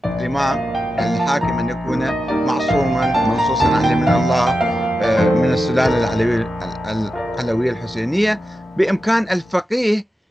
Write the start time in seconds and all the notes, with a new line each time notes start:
0.04 A#1 D5
0.39 D#5
0.51 A#3 F4 F5
0.75 G5
0.98 F3 A#3 F4 F5
1.19 A5
1.41 A#1 A#5
1.87 A#3 D#4
2.08 D#5
2.28 G3 A#3 D#4 D5
2.59 D#5
2.68 A#1 F5
3.02 G5
3.14 A#3 D4 A5
3.38 A#5
3.60 D#2 D#3 G3 C4 A5
3.84 G5
4.07 F2 F5
4.47 G5
4.61 A#3 F4 F5
5.04 D5
5.17 F2 D#3 A3 F4 C5
5.84 A#1 F2 A#4
7.13 F4 A#4
7.18 D5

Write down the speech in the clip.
الإمام يعني الحاكم أن يكون معصوما منصوصا عليه من الله آه، من السلالة العلوية العلوية الحسينية بإمكان الفقيه